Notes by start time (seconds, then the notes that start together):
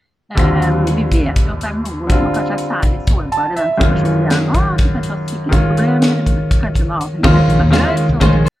0.35 D#2 D3 G3 C4, kick, closed hi-hat
0.40 F4
0.62 closed hi-hat
0.87 closed hi-hat
1.12 kick, closed hi-hat
1.36 kick, closed hi-hat
1.61 closed hi-hat
1.85 closed hi-hat
2.07 D3 G3 C4, kick, closed hi-hat
2.12 F4
2.34 closed hi-hat
2.58 closed hi-hat
2.82 kick, closed hi-hat
3.07 kick, closed hi-hat
3.32 A5, closed hi-hat
3.56 E5, closed hi-hat
3.78 F#2 D#3 G#3 C#4 F4, kick, closed hi-hat
4.05 closed hi-hat
4.30 snare, closed hi-hat
4.54 kick, closed hi-hat
4.78 kick, snare, closed hi-hat
5.03 closed hi-hat
5.28 closed hi-hat
5.49 D#3 G#3 C#4, kick, closed hi-hat
5.53 F4
5.77 closed hi-hat
6.02 snare, closed hi-hat
6.26 kick, closed hi-hat
6.51 kick, closed hi-hat
6.75 kick, closed hi-hat
7.01 closed hi-hat
7.23 D#2 D#3 G#3 C#4 F4 C5, kick, crash
7.48 A#1, closed hi-hat
7.60 D#2
7.70 D#3 G#3 C#4 F4 C5, snare, closed hi-hat
7.97 closed hi-hat
8.09 C#2
8.20 D#3 G#3 C#4 F4 G#4 C5, muted fingered electric bass stroke, kick, closed hi-hat
8.33 A#1
8.44 C5, muted fingered electric bass stroke